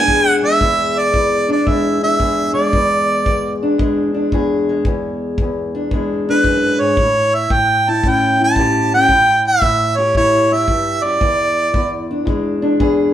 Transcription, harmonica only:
Already playing: G#5
0.44 E5
0.99 D5
1.53 D5
1.68 E5
2.04 E5
2.54 D5
6.30 B4
6.81 C#5
7.35 E5
7.53 G5
7.90 A5
8.09 G5
8.44 A5
8.94 G5
9.48 E5
9.98 C#5
10.17 C#5
10.53 E5
11.04 D5

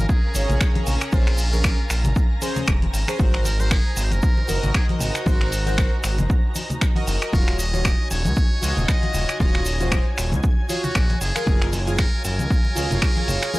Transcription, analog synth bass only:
0.35 G#1
0.50 A#1
0.87 A#1
1.13 A#1
1.90 A#1
2.05 G#1
2.68 F1
2.94 G#1
3.19 G#1
3.97 G#1
4.12 F#1
4.49 F#1
4.63 G#1
5.01 G#1
5.26 G#1
6.04 G#1
6.19 F#1
7.07 F#1
7.33 D#1
8.11 D#1
8.25 C#2
8.63 C#2
8.77 D#1
9.14 D#1
9.40 D#1
10.18 D#1
10.32 C#2
10.95 A#1
11.21 F#1
11.47 F#1
12.25 F#1
12.39 C#2
12.76 C#2
12.91 F#1
13.28 F#1

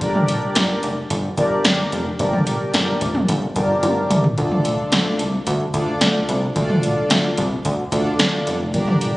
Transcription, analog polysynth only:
0.01 D4 G4 A#4 D5
1.38 D4 G4 A#4 D5
2.19 D4 G4 A#4 D5
3.56 D4 G4 A#4 D5
4.38 D4 F4 A4 D5
5.74 D4 F4 A4 D5
6.56 D4 F4 A4 D5
7.92 D4 F4 A4 D5
8.74 D4 G4 A#4 D5

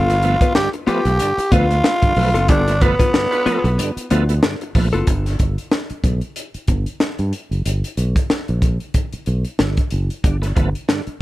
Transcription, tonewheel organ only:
0.10 A3 B3
0.23 F3 A3 B3
0.56 G2 D3
0.88 F3 A3 B3
1.06 A3 B3
1.21 G2 D3
1.52 F3 A3 B3
1.71 A3 B3
1.85 A3 B3
2.03 G2 D3
2.17 F3 A3 B3
2.50 G2 D3
2.68 A3 B3
2.82 F3 A3 B3
3.14 G2 D3
3.46 F3 A3 B3
3.64 A3 B3
3.78 G2 D3
4.11 F3 A3 B3
4.29 A3 B3
4.43 G2 D3
4.75 F3 A3 B3
4.94 A3 B3
10.24 G2 D3
10.42 A3 B3
10.56 F3 A3 B3
10.88 G2 D3

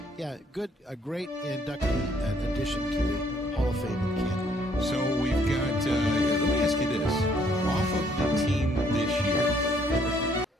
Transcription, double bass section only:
1.82 B1
1.98 B1
2.12 B1
2.27 B1
2.41 B1
2.56 B1
2.70 B1
2.84 B1
3.00 B1
3.13 B1
3.28 B1
3.43 B1
3.57 B1
3.72 B1
3.87 B1
4.01 B1
4.15 B1
4.29 B1
4.44 B1
4.58 B1
4.72 B1
4.87 B1
5.01 B1
5.17 B1
5.31 D2
5.46 D2
5.60 D2
5.75 D2
5.89 D2
6.04 D2
6.20 D2
6.33 D2
6.47 D2
6.62 D2
6.77 D2
6.91 D2
7.06 D2
7.20 D2
7.34 D2
7.49 D2
7.63 D2
7.77 D2
7.91 D2
8.06 D2
8.19 D2
8.35 D2
8.49 D2
8.64 D2
8.77 B1
8.92 B1
9.06 B1
9.20 B1
9.33 B1
9.49 B1
9.62 B1
9.77 B1
9.91 B1
10.06 B1
10.20 B1
10.34 B1

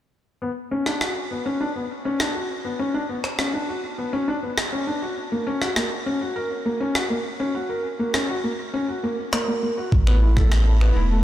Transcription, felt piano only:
0.42 B3
0.71 C#4
0.86 D4
1.01 F#4
1.31 B3
1.46 C#4
1.61 D4
1.75 B3
2.05 C#4
2.20 D4
2.35 F#4
2.64 B3
2.79 C#4
2.94 D4
3.09 B3
3.39 C#4
3.54 D4
3.68 F#4
3.98 B3
4.13 C#4
4.28 D4
4.43 B3
4.72 C#4
4.87 D4
5.02 F#4
5.32 A#3
5.47 C#4
5.62 F#4
5.76 A#3
6.06 C#4
6.21 F#4
6.36 A#4
6.66 A#3
6.80 C#4
6.95 F#4
7.10 A#3
7.40 C#4
7.55 F#4
7.69 A#4
7.99 A#3
8.14 C#4
8.29 F#4
8.44 A#3
8.74 C#4
8.88 F#4
9.03 A#3
9.33 A#3
9.48 A#3
9.63 A#3
9.78 F#4
10.07 B3
10.22 E4
10.37 A4
10.67 A3
10.81 B3
10.96 E4
11.11 A3

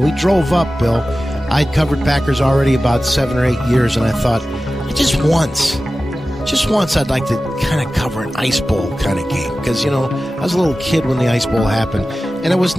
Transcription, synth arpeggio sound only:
0.02 C#2
0.29 G#2
0.42 C#3
0.55 C#3
0.82 C#3
0.95 G#3
1.08 C#2
1.35 G#2
1.48 C#3
1.61 C#3
1.88 C#3
2.01 G#3
2.14 C#2
2.41 G#2
2.54 C#3
2.67 C#3
2.94 C#3
3.07 G#3
3.20 C#2
3.47 G#2
3.60 C#3
3.74 C#3
4.00 C#3
4.13 G#3
4.27 C#2
4.53 G#2
4.67 C#3
4.80 C#3
5.06 C#3
5.20 G#3
5.33 C#2
5.60 C#3
5.73 C#2
5.86 C#3
5.99 C#2
6.13 E3
6.26 C#2
6.39 C#2
6.66 G#2
6.79 C#3
6.92 C#3
7.19 C#3
7.32 G#3
7.45 C#2
7.72 G#2
7.85 C#3
7.99 C#3
8.25 C#3
8.38 G#3
8.52 C#2
8.78 G#2
8.91 C#3
9.05 C#3
9.31 C#3
9.45 G#3
9.58 C#2
9.84 G#2
9.98 C#3
10.11 C#3
10.38 C#3
10.51 G#3
10.64 C#2
10.91 G#2
11.04 C#3
11.17 C#3
11.44 C#3
11.57 G#3
11.70 C#2
11.97 G#2
12.10 C#3
12.24 C#3
12.50 C#3
12.63 G#3

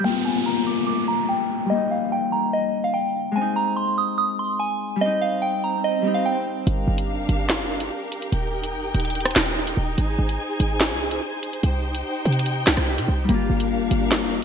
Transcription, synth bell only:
0.04 G5
0.25 G#5
0.46 A#5
0.67 D6
0.87 D6
1.08 A#5
1.29 G5
1.70 D#5
1.91 F5
2.12 G5
2.32 A#5
2.53 D#5
2.84 F5
2.94 G5
3.36 G#5
3.56 A#5
3.77 C6
3.98 D#6
4.18 D#6
4.39 C6
4.60 G#5
5.01 D#5
5.21 F5
5.42 G5
5.64 A#5
5.84 D#5
6.14 F5
6.26 G5

